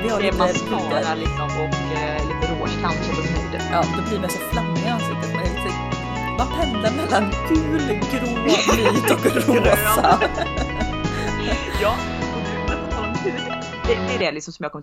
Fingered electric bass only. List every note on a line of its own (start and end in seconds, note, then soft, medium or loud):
0.32 1.21 A2 medium
1.25 2.15 C#2 medium
2.19 2.41 C#2 medium
2.42 3.08 G#1 medium
3.12 3.34 C#2 medium
3.36 4.25 E2 medium
4.52 5.41 E3 medium
5.45 6.34 B1 medium
6.39 6.60 B1 medium
6.62 7.28 F#2 medium
7.32 7.54 B1 medium
7.55 8.44 A1 loud
8.72 9.61 A2 medium
9.64 10.54 C#2 medium
10.58 10.80 C#2 medium
10.81 11.47 G#1 medium
11.51 11.73 C#2 medium
11.75 12.64 E2 medium
12.68 12.89 E2 medium
12.91 13.13 E2 medium
13.85 14.21 F#2 loud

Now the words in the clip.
Vi har är lite mascara puder. liksom och eh, lite rouge kanske på sin höjd. Ja, då blir man så flammig i ansiktet. Man är lite man pendlar mellan gul, grå, vit och rosa. Ja, och du, men på tal om hud, det, det är det liksom som jag kommer